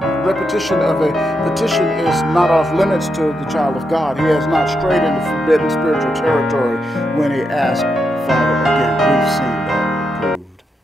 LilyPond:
<<
  \new Staff \with { instrumentName = "Upright piano" } { \time 3/4 \key ees \mixolydian \tempo 4 = 87 <fes' des''>8 <ees' c''>8 \tuplet 3/2 { <fes' des''>8. r16 <g' ees''>8~ } <g' ees''>8 <aes' fes''>8 | <bes' g''>8 <g' ees''>4 r4. | <ees' c''>8 <aes' f''>8 <g' ees''>8 <ees' c''>8 <ees' bes'>8 <c' aes'>8 | <des' bes'>4. r8 f''16 ees''16 des''8 |
<ees' c''>8 <aes' f''>8 <g' ees''>4 c''8. <des' bes'>16 | }
  \new Staff \with { instrumentName = "Upright piano" } { \clef bass \time 3/4 \key ees \mixolydian des,4 <fes aes des'>4 <fes aes des'>4 | ees,4 <ees g bes>4 <ees g bes>4 | ees,4 <ees g bes>4 <ees bes>4 | bes,4 <f bes des'>4 <f bes des'>4 |
ees,4 <g bes ees'>4 <g bes ees'>4 | }
>>